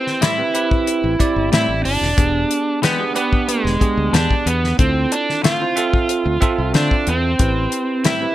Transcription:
Already playing: C4 E4 G4 B4
0.07 snare
0.21 A2 G3 C4 E4, snare, closed hi-hat
0.38 C4 E4 G4 B4
0.54 C4 E4 G4 B4, closed hi-hat
0.71 kick
0.87 closed hi-hat
1.04 A1
1.19 C4 E4 G4 D5, kick, closed hi-hat
1.36 G1
1.52 A2 G3 C4 E4, snare, closed hi-hat
1.69 A1
1.85 G1 D4, open hi-hat
2.01 E1, snare
2.17 E1 B3 D4 G4 G#4, kick, closed hi-hat
2.51 closed hi-hat
2.82 E3 G#3 B3 D4 G4, snare, closed hi-hat
2.99 B3 D4 G4 G#4
3.14 B3 D4 G4 B4, closed hi-hat
3.33 kick
3.48 G#3, closed hi-hat
3.65 E1, snare
3.80 B3 D4 G4 G#4, kick, closed hi-hat
3.97 D2
4.13 E2 E3 G#3 D4 G4, snare, closed hi-hat
4.31 kick
4.46 E2 B3, closed hi-hat
4.64 snare
4.78 D2 C4 E4 F4 A4, kick, closed hi-hat
5.12 D4, closed hi-hat
5.30 snare
5.43 D3 A3 C4 F4, snare, closed hi-hat
5.60 C4 E4 F4 C5
5.76 C4 F4 A4 E5, closed hi-hat
5.94 kick
6.09 closed hi-hat
6.26 D2
6.41 C4 F4 A4 E5, kick, closed hi-hat
6.58 C2
6.74 D3 A3 C4 D4 F4, snare, closed hi-hat
6.91 kick
7.07 E2 C4, closed hi-hat
7.39 A1 C4 E4 G4 B4, kick, closed hi-hat
7.72 closed hi-hat
8.04 A2 G3 C4 E4, snare, closed hi-hat
8.20 C4 E4 G4 B4

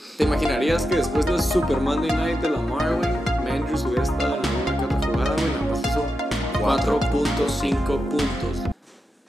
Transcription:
0.22 F1 G#3 C4 F4 G#4, kick
0.33 D#4
0.45 F5
0.57 D#4
0.69 F1
0.80 D#4
0.92 F1 F4 F5
1.04 G4
1.15 F1 G#4, kick
1.27 A#4 D#5
1.39 F1 G#4, kick
1.51 C#4 D#5
1.62 F1 D#4
1.74 D#4
1.86 G#1 C4
1.98 D#4
2.09 A#1 A#3 C#4 F4 G#4 F5, kick
2.21 D#4
2.44 D#4 F5
2.56 A#1
2.68 D#4
2.80 A#1 F4 D#5
2.91 G4
3.03 A#1 G#4 F5, kick
3.15 A#4
3.26 A#1 G#4 F5, kick
3.38 C#4
3.50 A#1 D#4
3.62 D#4
3.73 C2 C#4
3.85 F4
3.97 C#2 G#3 C#4 F4, kick
4.09 D#4
4.20 F5
4.32 D#4
4.44 C#2, snare
4.55 D#4
4.67 C#2 F4 F5
4.79 G4
4.90 C#2 G#4, kick
5.02 A#4 D#5
5.14 C#2 G#4, kick
5.26 C#4 D#5
5.37 C#2 D#4, snare
5.49 D#4
5.61 G#1 C#4
5.73 F4
5.84 A#1 A#3 C#4 F4 G#4 F5, kick
5.96 D#4
6.19 D#4 F5
6.31 A#1, snare
6.43 D#4
6.55 A#1 F4 D#5, kick
6.66 G4
6.78 A#1 G#4 F5, kick
6.90 A#4
7.02 A#1 G#4 F5, kick
7.13 C#4
7.25 A#1 D#4, snare
7.37 D#4
7.48 G1 C#4
7.60 F4
7.72 F1 G#3 C4 F4, kick
8.19 F1, snare
8.42 F1
8.65 F1, kick

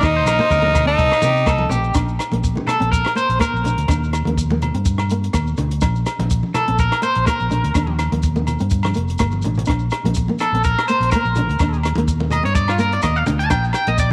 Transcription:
Already playing: A#4
0.01 D#2 D#4, kick, cross-stick, low agogo, maracas
0.16 C5
0.26 A#1 A#4, cross-stick, closed hi-hat, high conga, low agogo, maracas
0.39 A#3 C5, low conga, maracas
0.50 D2 A#4, kick, high conga, maracas
0.62 A#3 A#4, high conga
0.74 kick, closed hi-hat, low conga, low agogo, maracas
0.85 C4 D#4 A4, maracas
0.98 C2, kick, maracas
1.12 cross-stick, low agogo
1.22 C3 A#3 G4, closed hi-hat, high conga, maracas
1.36 maracas
1.46 C2 A#3 A4, kick, cross-stick, low agogo, maracas
1.58 high conga
1.69 A#1 C4 G4, closed hi-hat, low conga, maracas
1.84 maracas
1.94 A#1 D4, kick, cross-stick, closed hi-hat, low agogo, maracas
2.08 maracas
2.19 cross-stick, closed hi-hat, low agogo, maracas
2.32 A#1 A#3, closed hi-hat, high conga
2.44 kick, closed hi-hat, maracas
2.55 A#3, high conga
2.67 A4, cross-stick, closed hi-hat, low conga, low agogo, maracas
2.80 A#1 C4, closed hi-hat
2.92 A#4, kick, closed hi-hat, maracas
3.05 cross-stick, low agogo
3.15 A#3 C5, closed hi-hat, maracas
3.29 A#1, closed hi-hat, maracas
3.39 A#3 A#4, kick, cross-stick, closed hi-hat, low agogo, maracas
3.54 A#1, maracas
3.64 D4, closed hi-hat, low conga, maracas
3.77 D2, closed hi-hat, maracas
3.88 D#2 D4, kick, cross-stick, closed hi-hat, low agogo, maracas
4.04 maracas
4.13 cross-stick, closed hi-hat, low agogo, maracas
4.25 D#2 A#3, closed hi-hat, high conga
4.38 kick, closed hi-hat, maracas
4.51 A#3, high conga
4.62 closed hi-hat, low conga, low agogo, maracas
4.74 G2 C4, closed hi-hat
4.85 kick, closed hi-hat, maracas
4.98 cross-stick, low agogo
5.10 A#3, closed hi-hat, maracas
5.24 closed hi-hat, maracas
5.33 D#2 A#3, kick, cross-stick, closed hi-hat, low agogo, maracas
5.47 maracas
5.57 D2 D4, closed hi-hat, low conga, maracas
5.71 closed hi-hat, maracas
5.81 A#1 D4, kick, cross-stick, closed hi-hat, low agogo, maracas
5.95 maracas
6.06 cross-stick, closed hi-hat, low agogo, maracas
6.19 A#1, muted nylon-string guitar stroke, closed hi-hat, high conga
6.30 kick, closed hi-hat, maracas
6.43 high conga
6.54 A4, cross-stick, closed hi-hat, low conga, low agogo, maracas
6.68 A#1 C4, closed hi-hat
6.78 A#4, kick, closed hi-hat, maracas
6.92 cross-stick, low agogo
7.02 A#3 C5, closed hi-hat, maracas
7.15 A#1, closed hi-hat, maracas
7.26 A#3 A#4, kick, cross-stick, closed hi-hat, low agogo, maracas
7.40 A#1, maracas
7.50 D4, closed hi-hat, low conga, maracas
7.64 D2, closed hi-hat, maracas
7.74 D#2 D4, kick, cross-stick, closed hi-hat, low agogo, maracas
7.87 high conga
7.99 cross-stick, closed hi-hat, low agogo, maracas
8.12 D#2 A#3, closed hi-hat, high conga
8.23 kick, closed hi-hat, maracas
8.36 A#3, high conga, maracas
8.47 closed hi-hat, low conga, low agogo, maracas
8.59 G2 C4, closed hi-hat, maracas
8.70 kick, closed hi-hat, maracas
8.83 cross-stick, high conga, low agogo, maracas
8.94 F1 A#3, closed hi-hat, maracas
9.08 closed hi-hat, maracas
9.18 G1 A#3, kick, cross-stick, closed hi-hat, low agogo, maracas
9.31 high conga, maracas
9.42 A1 D4, closed hi-hat, low conga, maracas
9.55 low conga, maracas
9.59 closed hi-hat
9.65 A#1 D4, kick, cross-stick, closed hi-hat, low agogo, maracas
9.79 maracas
9.91 cross-stick, closed hi-hat, low agogo, maracas
10.04 A#1 A#3, closed hi-hat, high conga
10.14 kick, closed hi-hat, maracas
10.28 A#3, high conga
10.39 A4, cross-stick, closed hi-hat, low agogo, maracas
10.53 A#1 C4, closed hi-hat
10.64 A#4, kick, closed hi-hat, maracas
10.79 cross-stick, low agogo
10.88 A#3 C5, closed hi-hat, maracas
11.00 A#1, closed hi-hat, maracas
11.11 A#4, kick, cross-stick, closed hi-hat, low agogo, maracas
11.15 A#3
11.25 A#1, maracas
11.35 D4, closed hi-hat, low conga, maracas
11.48 D2, closed hi-hat, maracas
11.59 D#2 D4, kick, cross-stick, closed hi-hat, low agogo, maracas
11.73 maracas
11.83 cross-stick, closed hi-hat, low agogo, maracas
11.96 D#2 A#3, closed hi-hat, high conga
12.08 kick, closed hi-hat, maracas
12.20 A#3, high conga
12.30 D#5, closed hi-hat, low conga, low agogo, maracas
12.43 G2 C4 C#5, closed hi-hat
12.55 D5, kick, closed hi-hat, maracas
12.68 F4, cross-stick, low agogo
12.78 A#3 A#4, closed hi-hat, maracas
12.92 D5, closed hi-hat, maracas
13.02 D#2 A#3 D#5, kick, cross-stick, closed hi-hat, low agogo, maracas
13.16 F5, maracas
13.26 D2 D4, muted clean electric guitar stroke, closed hi-hat, low conga, maracas
13.39 A5, closed hi-hat, maracas
13.50 A#1 D4 G5, kick, cross-stick, closed hi-hat, low agogo, maracas
13.64 maracas
13.73 G5, cross-stick, closed hi-hat, low agogo, maracas
13.87 A#1 A#3 D#5, closed hi-hat
13.98 D5, kick, closed hi-hat, maracas

